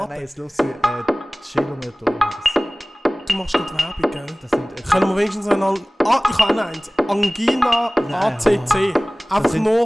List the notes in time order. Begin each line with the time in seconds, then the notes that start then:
0.59 kick
0.84 open hi-hat, cowbell
1.08 kick
1.33 open hi-hat
1.58 kick
1.82 open hi-hat
2.07 kick
2.21 cowbell
2.31 open hi-hat
2.46 claves
2.56 kick
2.81 open hi-hat
3.05 kick
3.30 open hi-hat, claves
3.54 kick, cowbell, claves
3.79 open hi-hat, claves
4.04 kick
4.28 open hi-hat
4.53 kick
4.77 open hi-hat
4.92 cowbell
5.02 kick
5.26 open hi-hat
5.51 kick
5.76 open hi-hat
6.00 kick
6.25 open hi-hat, cowbell
6.39 claves
6.49 kick
6.74 open hi-hat
6.99 kick
7.23 open hi-hat, claves
7.48 kick, claves
7.62 cowbell
7.72 open hi-hat, claves
7.97 kick
8.22 open hi-hat
8.46 kick
8.71 open hi-hat, cowbell
8.95 kick
9.20 open hi-hat
9.45 kick